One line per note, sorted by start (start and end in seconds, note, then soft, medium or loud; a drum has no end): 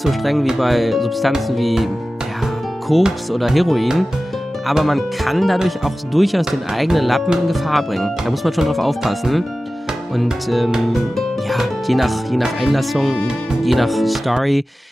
0.06 1.33 A2 medium
0.06 0.48 E5 loud
0.06 cajon bass medium
0.30 1.14 E4 soft
0.48 0.91 D5 medium
0.48 cajon slap loud
0.70 1.75 C#4 medium
0.70 cajon bass medium
0.92 1.77 C#5 loud
0.92 cajon slap soft
1.15 1.76 E4 soft
1.34 1.77 A2 medium
1.34 cajon bass medium
1.34 cajon slap loud
1.57 2.63 A#4 medium
1.57 cajon slap soft
1.77 3.46 A#2 medium
1.77 1.99 D4 soft
1.77 cajon bass loud
1.77 cajon slap soft
2.00 2.84 D4 soft
2.21 cajon slap loud
2.41 3.46 A#3 medium
2.41 3.06 A4 medium
2.41 cajon bass medium
2.63 3.48 G4 medium
2.63 cajon slap soft
2.85 3.50 D4 soft
3.05 3.45 F3 medium
3.05 cajon bass medium
3.05 cajon slap loud
3.47 5.16 C3 medium
3.47 4.12 F#4 medium
3.47 cajon bass medium
3.70 4.12 A4 medium
3.91 cajon slap medium
4.11 4.75 G3 medium
4.11 4.33 B4 medium
4.11 cajon bass medium
4.33 4.54 C5 loud
4.33 cajon slap soft
4.54 4.76 D5 medium
4.76 5.16 G3 medium
4.76 4.97 C5 loud
4.76 cajon bass medium
4.76 cajon slap loud
4.98 5.19 B4 medium
4.98 cajon slap soft
5.19 6.90 D3 medium
5.19 5.41 A4 medium
5.19 cajon bass loud
5.19 cajon slap soft
5.42 5.62 A#4 medium
5.61 6.48 D5 medium
5.61 cajon slap medium
5.83 6.87 A3 medium
5.83 cajon bass medium
6.05 6.25 F4 soft
6.05 cajon slap soft
6.27 6.88 F4 soft
6.47 6.69 C#3 medium
6.47 cajon slap loud
6.69 6.90 A#2 medium
6.69 cajon slap loud
6.90 8.16 A2 medium
6.90 7.52 C#4 soft
6.90 7.11 A4 medium
6.90 cajon bass loud
6.90 cajon slap soft
7.12 7.54 C#5 medium
7.32 cajon slap medium
7.54 8.58 C#4 medium
7.54 7.75 D5 loud
7.54 cajon bass medium
7.76 7.96 E5 loud
7.76 cajon slap soft
7.96 8.16 F5 loud
8.17 8.60 A2 medium
8.17 8.37 E5 loud
8.17 cajon bass medium
8.17 cajon slap loud
8.37 8.60 D5 medium
8.59 10.29 A#3 medium
8.59 8.81 C#5 loud
8.59 cajon bass loud
8.59 cajon slap soft
8.81 9.38 D5 medium
8.96 9.02 G5 medium
9.02 9.45 F5 medium
9.02 cajon slap loud
9.24 10.33 D4 medium
9.24 cajon bass medium
9.46 9.66 F5 soft
9.46 cajon slap soft
9.67 10.28 F5 soft
9.87 10.28 F3 medium
9.87 cajon slap loud
10.10 10.28 A#4 soft
10.10 cajon slap soft
10.30 11.99 C3 medium
10.30 10.95 F#4 loud
10.30 cajon bass loud
10.30 cajon slap soft
10.52 10.94 A4 loud
10.74 11.81 E4 soft
10.74 cajon slap loud
10.94 11.58 G3 medium
10.94 11.16 B4 loud
10.94 cajon bass medium
11.16 11.38 C5 loud
11.16 cajon slap soft
11.38 11.49 D5 loud
11.49 11.58 C5 loud
11.58 11.99 G3 medium
11.58 11.69 B4 loud
11.58 cajon slap loud
11.70 12.01 A4 medium
11.81 12.24 E4 soft
11.81 cajon slap soft
11.92 12.02 G4 medium
12.02 13.70 A2 medium
12.02 13.72 A4 medium
12.02 cajon bass loud
12.02 cajon slap soft
12.25 13.70 D4 soft
12.44 12.54 E4 loud
12.44 13.09 E4 soft
12.44 cajon slap loud
12.55 12.75 D4 medium
12.66 13.70 A3 medium
12.66 cajon bass medium
12.77 12.89 C#4 medium
12.87 13.72 D4 medium
12.87 cajon slap soft
13.10 13.72 E4 soft
13.30 13.70 E3 medium
13.30 cajon slap medium
13.50 cajon bass medium
13.72 13.92 A2 medium
13.72 13.92 E3 medium
13.72 13.93 A3 medium
13.72 13.93 C#4 medium
13.72 13.93 E4 medium
13.72 13.92 A4 medium
13.72 cajon bass loud
13.72 cajon slap soft
13.93 14.13 A3 soft
13.93 14.13 C#4 medium
13.93 14.13 E4 medium
13.93 14.14 A4 medium
14.14 muted nylon-string guitar stroke medium
14.14 cajon slap loud